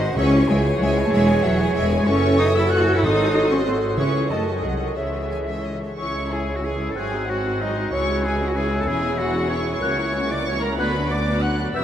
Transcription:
Already playing: G#1 D#3 F#4 C5 D#5
0.00 F#4 C5 F#5
0.15 C#2 C#3 E3 C#4 E4 G#4 C#5 E5 C#6
0.32 E4 C#5 G#5
0.48 C#2 G#3 C#4 G#4 E5 G#5
0.64 E4 C#5 G#5
0.73 F#3 F#5
0.81 C#2 G#3 C#4 G#4 E5 G#5
0.97 E4 C#5 G#5
1.04 A3 A5
1.11 E1 G#3 E4 G#4 E5 G#5
1.28 E4 G#4 C#5 G#5
1.43 E1 F#3 E4 G#4 E5 F#5
1.59 E4 G#4 C#5 G#5
1.74 E1 G#3 E4 G#4 E5 G#5
1.89 E4 G#4 C#5 G#5
2.06 F#1 E3 C#4 E4 F#4 A4 C#5 E5 C#6
2.39 D#4 D#6
2.55 E4 E6
2.70 E3 F#4 A4 C#5 F#6
2.95 E4 E6
3.01 G#1 G#2 F#3 D#4 F#4 A4 C5 D#5 D#6
3.49 C#4 C#6
3.65 F#3 C4 A4 C5 C6
3.97 C#2 C#3 E3 C#4 E4 G#4 C#5 E5 C#6
4.29 F#2 D#3 A3 F#4 A4 D#5 A5
4.53 G#3 G#5
4.62 C2 D#3 F#3 G#4 D#5 F#5
4.96 C#2 C#3 E3 G#4 C#5 E5
5.31 G#5
5.48 E5
5.65 D#5
5.82 C#5
5.97 C#2 E3 C#4 E4 G#4 C#5 C#6 E6
6.14 G#3 E4 C#5
6.31 E3 C#4 G#4 G#5
6.48 G#3 E4 C#5
6.55 F#4 F#5
6.61 E3 C#4 G#4 G#5
6.81 G#3 E4 C#5
6.87 A4 A5
6.91 A4 G#5
6.96 G#1 G#2 F#3 C4 F#4 G#4 F#6
7.12 G#3 D#4 G#4
7.26 F#3 C4 F#4 G#4 F#5
7.45 G#3 D#4 G#4
7.58 F#3 C4 D#4 F#4 G#4 D#5
7.76 G#3 D#4 G#4
7.91 C#2 E3 C#4 E4 G#4 C#5 C#6 E6
8.08 G#3 E4 G#4
8.22 E3 C#4 E4 G#4 G#5
8.39 G#3 E4 G#4
8.47 F#4 F#5
8.54 E3 C#4 E4 G#4 G#5
8.70 G#3 E4 G#4
8.80 A4 A5
8.86 E1 E2 E3 C#4 E4 G#4 G#5
9.02 G#3 E4 G#4
9.18 E3 C#4 E4 F#4 G#4 F#5
9.32 G#3 E4 G#4
9.48 E3 C#4 E4 G#4 C#5 C#6
9.64 G#3 E4 G#4
9.73 C#5 C#6
9.80 C#2 E3 A#3 C#4 E4 F#4 F#6
9.97 F#3 C#4 E4 A#4
10.13 E3 A#3 C#4 F#4
10.29 F#3 C#4 E4 A#4 D5 D6
10.45 E3 A#3 C#4 F#4 C#5 C#6
10.61 F#3 C#4 E4 A#4 A#5
10.77 D2 D3 B3 D4 F#4 B4 B5 F#6
10.93 F#3 D4 B4
11.09 D3 B3 F#4 D5 D6
11.26 F#3 D4 B4
11.42 D3 B3 F#4 F#5 F#6
11.58 F#3 D4 B4
11.74 E1 E2 G3 B3 C#4 E4 E5 E6 G6

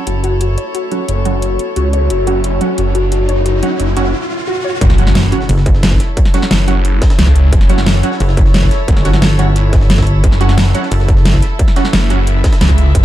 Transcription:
Already playing: E4 F#4 A4 C#5, riser
0.07 F#1 F#4, closed hi-hat
0.24 F#4, closed hi-hat
0.41 F#4, closed hi-hat
0.58 C#5, closed hi-hat
0.75 F#4, closed hi-hat
0.92 F#3 C#4 F#4, closed hi-hat
1.08 F#1 C#5, closed hi-hat
1.25 F#3 C#4 F#4, closed hi-hat
1.42 closed hi-hat
1.59 closed hi-hat
1.76 C#2 F#4, closed hi-hat
1.93 C#5, closed hi-hat
2.10 F#1 F#4, closed hi-hat
2.27 F#3 C#4 F#4, closed hi-hat
2.44 C#5, closed hi-hat
2.61 F#3 C#4 F#4, closed hi-hat
2.78 F#1 F#4, closed hi-hat
2.95 F#4, closed hi-hat
3.12 F#4, closed hi-hat
3.29 F#1 C#5, closed hi-hat
3.46 F#4, closed hi-hat
3.63 F#3 C#4 F#4, closed hi-hat
3.80 F#1 C#5, closed hi-hat
3.97 F#1 F#3 C#4 F#4, closed hi-hat
4.47 F#4
4.64 C#5
4.81 F#1 E4, kick, closed hi-hat, impact
4.88 A4, snare
4.98 F#3 C#4 F#4, closed hi-hat
5.07 snare
5.15 snare, closed hi-hat
5.32 F#3 C#4 F#4, closed hi-hat
5.41 snare
5.49 F#1, closed hi-hat, open hi-hat
5.58 snare
5.66 kick, closed hi-hat
5.75 snare
5.83 snare, closed hi-hat
5.92 kick
6.00 C#5, snare, closed hi-hat
6.17 kick, closed hi-hat
6.25 snare
6.34 F#3 C#4 F#4, snare, closed hi-hat
6.42 snare
6.51 F#1, snare, closed hi-hat
6.68 F#3 C#4 F#4, closed hi-hat
6.85 closed hi-hat
7.02 kick, snare, closed hi-hat
7.10 snare, closed hi-hat
7.19 C#2, snare, closed hi-hat
7.27 kick, snare, closed hi-hat
7.36 closed hi-hat
7.53 F#1, kick, closed hi-hat
7.61 snare
7.69 F#3 C#4 F#4, closed hi-hat
7.78 snare
7.86 snare, closed hi-hat
8.03 F#3 C#4 F#4, closed hi-hat
8.12 snare
8.20 F#1, closed hi-hat, open hi-hat
8.29 snare
8.37 kick, closed hi-hat
8.46 snare
8.54 snare, closed hi-hat
8.63 kick
8.71 snare, closed hi-hat
8.88 G1, kick, closed hi-hat
8.97 snare
9.05 F#3 C#4 F#4, snare, closed hi-hat
9.14 snare
9.22 snare, closed hi-hat
9.39 F#3 C#4 F#4, closed hi-hat
9.56 closed hi-hat
9.73 kick, snare, closed hi-hat
9.81 snare
9.90 snare, closed hi-hat
9.98 kick, snare, closed hi-hat
10.03 snare, closed hi-hat
10.07 closed hi-hat
10.24 F#1, kick, closed hi-hat
10.32 snare
10.41 F#3 C#4 F#4, closed hi-hat
10.49 snare
10.58 snare, closed hi-hat
10.75 F#3 C#4 F#4, closed hi-hat
10.83 snare
10.92 F#1, closed hi-hat, open hi-hat
11.00 snare
11.08 kick, closed hi-hat
11.17 snare
11.25 snare, closed hi-hat
11.34 kick
11.42 E5, snare, closed hi-hat
11.59 kick, closed hi-hat
11.68 snare
11.76 F#3 C#4 F#4, snare, closed hi-hat
11.85 snare
11.93 F#1, snare, closed hi-hat
12.10 F#3 C#4 F#4, closed hi-hat
12.27 closed hi-hat
12.44 kick, snare, closed hi-hat
12.53 snare, closed hi-hat
12.61 C#2, snare, closed hi-hat
12.69 kick, snare, closed hi-hat
12.78 closed hi-hat
12.95 F#1, kick, closed hi-hat

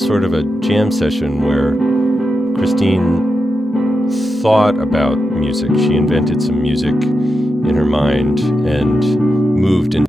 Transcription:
Already playing: A3 C4 G4 B4
0.62 A3 C4 G4 B4
1.39 A3 C4 G4 B4
1.78 A3 C4 G4 B4
2.17 A3 C4 G4 B4
2.56 A3 C4 G4 B4
2.95 A3 C4 G4 B4
3.73 A3 C4 G4 B4
4.51 A3 C4 G4 B4
4.90 A3 C4 G4 B4
5.30 A3 C4 G4 B4
5.68 D3 A3 B3 F#4
6.07 D3 A3 B3 F#4
6.85 D3 A3 B3 F#4
7.62 D3 A3 B3 F#4
8.01 D3 A3 B3 F#4
8.41 B2 A3 D4 F#4
8.80 B2 A3 D4 F#4
9.18 B2 A3 D4 F#4
9.96 B2 A3 D4 F#4

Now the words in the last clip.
sort of a jam session where Christine thought about music. She invented some music in her mind and moved and